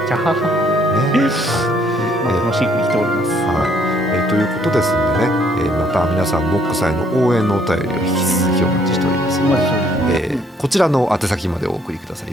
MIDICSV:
0, 0, Header, 1, 12, 480
1, 0, Start_track
1, 0, Key_signature, -6, "minor"
1, 0, Tempo, 524476
1, 1341, Time_signature, 4, 2, 24, 8
1, 4696, Tempo, 545455
1, 7096, Tempo, 533333
1, 9183, End_track
2, 0, Start_track
2, 0, Title_t, "Flute"
2, 0, Program_c, 0, 73
2, 0, Note_on_c, 0, 85, 43
2, 388, Note_on_c, 0, 83, 47
2, 402, Note_off_c, 0, 85, 0
2, 629, Note_on_c, 0, 87, 41
2, 643, Note_off_c, 0, 83, 0
2, 1335, Note_off_c, 0, 87, 0
2, 1340, Note_on_c, 0, 89, 49
2, 1566, Note_on_c, 0, 86, 51
2, 1580, Note_off_c, 0, 89, 0
2, 1823, Note_on_c, 0, 82, 45
2, 1837, Note_off_c, 0, 86, 0
2, 2289, Note_on_c, 0, 80, 50
2, 2303, Note_off_c, 0, 82, 0
2, 2540, Note_on_c, 0, 82, 43
2, 2554, Note_off_c, 0, 80, 0
2, 2771, Note_on_c, 0, 86, 39
2, 2785, Note_off_c, 0, 82, 0
2, 3253, Note_off_c, 0, 86, 0
2, 3268, Note_on_c, 0, 87, 44
2, 3948, Note_off_c, 0, 87, 0
2, 4208, Note_on_c, 0, 87, 39
2, 4706, Note_on_c, 0, 86, 38
2, 4719, Note_off_c, 0, 87, 0
2, 5169, Note_on_c, 0, 87, 33
2, 5182, Note_off_c, 0, 86, 0
2, 5609, Note_off_c, 0, 87, 0
2, 5663, Note_on_c, 0, 82, 45
2, 6380, Note_on_c, 0, 85, 44
2, 6393, Note_off_c, 0, 82, 0
2, 6627, Note_on_c, 0, 87, 39
2, 6640, Note_off_c, 0, 85, 0
2, 7082, Note_off_c, 0, 87, 0
2, 7087, Note_on_c, 0, 82, 47
2, 8977, Note_off_c, 0, 82, 0
2, 9023, Note_on_c, 0, 83, 52
2, 9183, Note_off_c, 0, 83, 0
2, 9183, End_track
3, 0, Start_track
3, 0, Title_t, "Violin section"
3, 0, Program_c, 1, 48
3, 7101, Note_on_c, 1, 78, 48
3, 7550, Note_off_c, 1, 78, 0
3, 7580, Note_on_c, 1, 78, 43
3, 8037, Note_off_c, 1, 78, 0
3, 8048, Note_on_c, 1, 78, 52
3, 8992, Note_off_c, 1, 78, 0
3, 9010, Note_on_c, 1, 78, 47
3, 9183, Note_off_c, 1, 78, 0
3, 9183, End_track
4, 0, Start_track
4, 0, Title_t, "Oboe"
4, 0, Program_c, 2, 68
4, 0, Note_on_c, 2, 71, 65
4, 106, Note_off_c, 2, 71, 0
4, 142, Note_on_c, 2, 73, 68
4, 373, Note_off_c, 2, 73, 0
4, 378, Note_on_c, 2, 75, 69
4, 848, Note_off_c, 2, 75, 0
4, 853, Note_on_c, 2, 75, 77
4, 1093, Note_on_c, 2, 78, 65
4, 1107, Note_off_c, 2, 75, 0
4, 1330, Note_off_c, 2, 78, 0
4, 1335, Note_on_c, 2, 74, 64
4, 2058, Note_on_c, 2, 75, 67
4, 2072, Note_off_c, 2, 74, 0
4, 2289, Note_off_c, 2, 75, 0
4, 2294, Note_on_c, 2, 77, 67
4, 2758, Note_off_c, 2, 77, 0
4, 2764, Note_on_c, 2, 77, 71
4, 2874, Note_off_c, 2, 77, 0
4, 3004, Note_on_c, 2, 80, 67
4, 3240, Note_off_c, 2, 80, 0
4, 3245, Note_on_c, 2, 68, 67
4, 3966, Note_on_c, 2, 70, 55
4, 3979, Note_off_c, 2, 68, 0
4, 4199, Note_on_c, 2, 71, 68
4, 4213, Note_off_c, 2, 70, 0
4, 4924, Note_off_c, 2, 71, 0
4, 4930, Note_on_c, 2, 68, 52
4, 5040, Note_off_c, 2, 68, 0
4, 5177, Note_on_c, 2, 66, 49
4, 6826, Note_off_c, 2, 66, 0
4, 7097, Note_on_c, 2, 78, 44
4, 9183, Note_off_c, 2, 78, 0
4, 9183, End_track
5, 0, Start_track
5, 0, Title_t, "Violin section"
5, 0, Program_c, 3, 48
5, 7097, Note_on_c, 3, 70, 61
5, 7435, Note_off_c, 3, 70, 0
5, 7461, Note_on_c, 3, 71, 58
5, 7577, Note_on_c, 3, 73, 58
5, 7582, Note_off_c, 3, 71, 0
5, 7938, Note_off_c, 3, 73, 0
5, 7947, Note_on_c, 3, 71, 64
5, 8061, Note_off_c, 3, 71, 0
5, 8061, Note_on_c, 3, 73, 71
5, 8527, Note_on_c, 3, 75, 69
5, 8541, Note_off_c, 3, 73, 0
5, 8891, Note_off_c, 3, 75, 0
5, 8902, Note_on_c, 3, 73, 60
5, 9009, Note_on_c, 3, 71, 70
5, 9020, Note_off_c, 3, 73, 0
5, 9183, Note_off_c, 3, 71, 0
5, 9183, End_track
6, 0, Start_track
6, 0, Title_t, "Clarinet"
6, 0, Program_c, 4, 71
6, 0, Note_on_c, 4, 66, 51
6, 127, Note_off_c, 4, 66, 0
6, 132, Note_on_c, 4, 65, 52
6, 378, Note_on_c, 4, 63, 47
6, 391, Note_off_c, 4, 65, 0
6, 621, Note_on_c, 4, 68, 57
6, 634, Note_off_c, 4, 63, 0
6, 1342, Note_off_c, 4, 68, 0
6, 1349, Note_on_c, 4, 65, 60
6, 1813, Note_off_c, 4, 65, 0
6, 1825, Note_on_c, 4, 66, 51
6, 2050, Note_off_c, 4, 66, 0
6, 2055, Note_on_c, 4, 65, 50
6, 3230, Note_off_c, 4, 65, 0
6, 3252, Note_on_c, 4, 63, 61
6, 4191, Note_off_c, 4, 63, 0
6, 4220, Note_on_c, 4, 63, 43
6, 4692, Note_off_c, 4, 63, 0
6, 4702, Note_on_c, 4, 62, 39
6, 4931, Note_on_c, 4, 65, 43
6, 4944, Note_off_c, 4, 62, 0
6, 5163, Note_off_c, 4, 65, 0
6, 5168, Note_on_c, 4, 63, 45
6, 6821, Note_off_c, 4, 63, 0
6, 7096, Note_on_c, 4, 61, 55
6, 9009, Note_on_c, 4, 63, 62
6, 9023, Note_off_c, 4, 61, 0
6, 9183, Note_off_c, 4, 63, 0
6, 9183, End_track
7, 0, Start_track
7, 0, Title_t, "Viola section"
7, 0, Program_c, 5, 48
7, 7094, Note_on_c, 5, 61, 48
7, 7095, Note_on_c, 5, 66, 47
7, 7546, Note_off_c, 5, 61, 0
7, 7546, Note_off_c, 5, 66, 0
7, 7578, Note_on_c, 5, 61, 50
7, 7581, Note_on_c, 5, 66, 49
7, 8040, Note_off_c, 5, 66, 0
7, 8049, Note_off_c, 5, 61, 0
7, 8051, Note_on_c, 5, 66, 52
7, 8059, Note_on_c, 5, 61, 54
7, 8994, Note_off_c, 5, 66, 0
7, 8998, Note_off_c, 5, 61, 0
7, 9022, Note_on_c, 5, 63, 53
7, 9027, Note_on_c, 5, 59, 52
7, 9183, Note_off_c, 5, 59, 0
7, 9183, Note_off_c, 5, 63, 0
7, 9183, End_track
8, 0, Start_track
8, 0, Title_t, "French horn section"
8, 0, Program_c, 6, 60
8, 0, Note_on_c, 6, 56, 43
8, 0, Note_on_c, 6, 66, 44
8, 1302, Note_off_c, 6, 66, 0
8, 1305, Note_off_c, 6, 56, 0
8, 1344, Note_on_c, 6, 58, 45
8, 1347, Note_on_c, 6, 65, 48
8, 2262, Note_off_c, 6, 65, 0
8, 2300, Note_on_c, 6, 62, 47
8, 3220, Note_off_c, 6, 58, 0
8, 3220, Note_off_c, 6, 62, 0
8, 3250, Note_on_c, 6, 63, 46
8, 3251, Note_on_c, 6, 58, 38
8, 4172, Note_off_c, 6, 58, 0
8, 4172, Note_off_c, 6, 63, 0
8, 4195, Note_on_c, 6, 53, 39
8, 4200, Note_on_c, 6, 63, 38
8, 4680, Note_on_c, 6, 56, 42
8, 4683, Note_off_c, 6, 63, 0
8, 4683, Note_on_c, 6, 62, 41
8, 4690, Note_off_c, 6, 53, 0
8, 5169, Note_off_c, 6, 56, 0
8, 5169, Note_on_c, 6, 54, 35
8, 5169, Note_on_c, 6, 63, 40
8, 5170, Note_off_c, 6, 62, 0
8, 6855, Note_off_c, 6, 63, 0
8, 6856, Note_off_c, 6, 54, 0
8, 7076, Note_on_c, 6, 58, 49
8, 7424, Note_off_c, 6, 58, 0
8, 7447, Note_on_c, 6, 59, 52
8, 7504, Note_off_c, 6, 59, 0
8, 7569, Note_on_c, 6, 61, 56
8, 7927, Note_off_c, 6, 61, 0
8, 7939, Note_on_c, 6, 59, 52
8, 8050, Note_on_c, 6, 61, 58
8, 8060, Note_off_c, 6, 59, 0
8, 8526, Note_off_c, 6, 61, 0
8, 8536, Note_on_c, 6, 63, 61
8, 8889, Note_off_c, 6, 63, 0
8, 8894, Note_on_c, 6, 61, 57
8, 9016, Note_off_c, 6, 61, 0
8, 9025, Note_on_c, 6, 59, 48
8, 9183, Note_off_c, 6, 59, 0
8, 9183, End_track
9, 0, Start_track
9, 0, Title_t, "Cello section"
9, 0, Program_c, 7, 48
9, 7088, Note_on_c, 7, 58, 53
9, 7431, Note_off_c, 7, 58, 0
9, 7455, Note_on_c, 7, 59, 49
9, 7570, Note_on_c, 7, 61, 57
9, 7579, Note_off_c, 7, 59, 0
9, 7926, Note_on_c, 7, 59, 50
9, 7935, Note_off_c, 7, 61, 0
9, 7977, Note_off_c, 7, 59, 0
9, 8048, Note_on_c, 7, 61, 55
9, 8525, Note_off_c, 7, 61, 0
9, 8535, Note_on_c, 7, 63, 53
9, 8890, Note_on_c, 7, 61, 53
9, 8896, Note_off_c, 7, 63, 0
9, 9006, Note_on_c, 7, 59, 65
9, 9013, Note_off_c, 7, 61, 0
9, 9183, Note_off_c, 7, 59, 0
9, 9183, End_track
10, 0, Start_track
10, 0, Title_t, "Harp"
10, 0, Program_c, 8, 46
10, 0, Note_on_c, 8, 44, 48
10, 0, Note_on_c, 8, 56, 38
10, 0, Note_on_c, 8, 71, 36
10, 116, Note_off_c, 8, 56, 0
10, 127, Note_on_c, 8, 56, 36
10, 369, Note_on_c, 8, 51, 43
10, 604, Note_off_c, 8, 56, 0
10, 615, Note_on_c, 8, 56, 37
10, 834, Note_off_c, 8, 71, 0
10, 845, Note_on_c, 8, 71, 39
10, 1083, Note_off_c, 8, 56, 0
10, 1094, Note_on_c, 8, 56, 36
10, 1333, Note_on_c, 8, 46, 42
10, 1353, Note_off_c, 8, 71, 0
10, 1355, Note_off_c, 8, 44, 0
10, 1356, Note_off_c, 8, 51, 0
10, 1357, Note_off_c, 8, 56, 0
10, 1574, Note_on_c, 8, 53, 41
10, 1816, Note_on_c, 8, 70, 36
10, 2044, Note_off_c, 8, 53, 0
10, 2055, Note_on_c, 8, 53, 39
10, 2291, Note_on_c, 8, 44, 50
10, 2310, Note_off_c, 8, 46, 0
10, 2521, Note_off_c, 8, 53, 0
10, 2532, Note_on_c, 8, 53, 41
10, 2762, Note_off_c, 8, 70, 0
10, 2773, Note_on_c, 8, 70, 42
10, 3002, Note_off_c, 8, 53, 0
10, 3013, Note_on_c, 8, 53, 39
10, 3248, Note_on_c, 8, 42, 42
10, 3272, Note_off_c, 8, 44, 0
10, 3273, Note_off_c, 8, 53, 0
10, 3496, Note_on_c, 8, 54, 41
10, 3721, Note_off_c, 8, 70, 0
10, 3732, Note_on_c, 8, 70, 37
10, 3954, Note_off_c, 8, 54, 0
10, 3965, Note_on_c, 8, 54, 37
10, 4218, Note_on_c, 8, 44, 46
10, 4227, Note_off_c, 8, 42, 0
10, 4227, Note_off_c, 8, 54, 0
10, 4230, Note_off_c, 8, 70, 0
10, 4453, Note_on_c, 8, 63, 30
10, 4457, Note_on_c, 8, 68, 34
10, 4697, Note_on_c, 8, 46, 47
10, 4718, Note_off_c, 8, 63, 0
10, 4720, Note_off_c, 8, 44, 0
10, 4922, Note_off_c, 8, 68, 0
10, 4926, Note_on_c, 8, 62, 27
10, 4936, Note_on_c, 8, 68, 32
10, 5169, Note_on_c, 8, 51, 39
10, 5193, Note_off_c, 8, 62, 0
10, 5195, Note_off_c, 8, 68, 0
10, 5196, Note_off_c, 8, 46, 0
10, 5414, Note_on_c, 8, 63, 38
10, 5884, Note_off_c, 8, 63, 0
10, 6138, Note_on_c, 8, 54, 33
10, 6378, Note_on_c, 8, 63, 31
10, 6615, Note_on_c, 8, 66, 34
10, 6839, Note_off_c, 8, 63, 0
10, 6850, Note_on_c, 8, 63, 28
10, 7083, Note_on_c, 8, 42, 44
10, 7112, Note_off_c, 8, 63, 0
10, 7113, Note_off_c, 8, 51, 0
10, 7198, Note_off_c, 8, 54, 0
10, 7209, Note_on_c, 8, 54, 35
10, 7432, Note_off_c, 8, 66, 0
10, 7443, Note_on_c, 8, 66, 41
10, 7561, Note_on_c, 8, 73, 41
10, 7792, Note_off_c, 8, 73, 0
10, 7803, Note_on_c, 8, 73, 46
10, 7915, Note_off_c, 8, 66, 0
10, 7926, Note_on_c, 8, 66, 37
10, 8044, Note_on_c, 8, 49, 44
10, 8152, Note_off_c, 8, 54, 0
10, 8163, Note_on_c, 8, 54, 38
10, 8397, Note_off_c, 8, 66, 0
10, 8408, Note_on_c, 8, 66, 44
10, 8517, Note_off_c, 8, 73, 0
10, 8528, Note_on_c, 8, 73, 44
10, 8650, Note_on_c, 8, 78, 47
10, 8758, Note_off_c, 8, 73, 0
10, 8769, Note_on_c, 8, 73, 42
10, 8879, Note_off_c, 8, 66, 0
10, 8890, Note_on_c, 8, 66, 41
10, 8997, Note_off_c, 8, 42, 0
10, 9007, Note_on_c, 8, 42, 49
10, 9029, Note_off_c, 8, 49, 0
10, 9032, Note_off_c, 8, 73, 0
10, 9122, Note_off_c, 8, 54, 0
10, 9133, Note_on_c, 8, 54, 39
10, 9183, Note_off_c, 8, 42, 0
10, 9183, Note_off_c, 8, 54, 0
10, 9183, Note_off_c, 8, 66, 0
10, 9183, Note_off_c, 8, 78, 0
10, 9183, End_track
11, 0, Start_track
11, 0, Title_t, "Bassoon"
11, 0, Program_c, 10, 70
11, 0, Note_on_c, 10, 53, 41
11, 369, Note_off_c, 10, 53, 0
11, 374, Note_on_c, 10, 51, 52
11, 859, Note_on_c, 10, 54, 47
11, 873, Note_off_c, 10, 51, 0
11, 1331, Note_off_c, 10, 54, 0
11, 1337, Note_on_c, 10, 58, 55
11, 1807, Note_off_c, 10, 58, 0
11, 1812, Note_on_c, 10, 53, 46
11, 2282, Note_off_c, 10, 53, 0
11, 2290, Note_on_c, 10, 56, 52
11, 2768, Note_on_c, 10, 53, 57
11, 2782, Note_off_c, 10, 56, 0
11, 3240, Note_off_c, 10, 53, 0
11, 3245, Note_on_c, 10, 54, 57
11, 3718, Note_off_c, 10, 54, 0
11, 3729, Note_on_c, 10, 51, 42
11, 4035, Note_off_c, 10, 51, 0
11, 4208, Note_on_c, 10, 56, 52
11, 4696, Note_on_c, 10, 58, 47
11, 4709, Note_off_c, 10, 56, 0
11, 5169, Note_on_c, 10, 51, 47
11, 5183, Note_off_c, 10, 58, 0
11, 5645, Note_off_c, 10, 51, 0
11, 5650, Note_on_c, 10, 53, 40
11, 6130, Note_off_c, 10, 53, 0
11, 6141, Note_on_c, 10, 54, 44
11, 6616, Note_on_c, 10, 53, 37
11, 6629, Note_off_c, 10, 54, 0
11, 7090, Note_off_c, 10, 53, 0
11, 7095, Note_on_c, 10, 54, 43
11, 9183, Note_off_c, 10, 54, 0
11, 9183, End_track
12, 0, Start_track
12, 0, Title_t, "Double bass section"
12, 0, Program_c, 11, 48
12, 7096, Note_on_c, 11, 42, 48
12, 9183, Note_off_c, 11, 42, 0
12, 9183, End_track
0, 0, End_of_file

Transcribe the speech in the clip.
キャハ。ハね。まあえ楽しく生きております。はい、はいえーということですんでね、えーまた皆さんモックさんへの応援のお便りを引き続きお待ちしておりますのえーこちらの宛先までお送りください。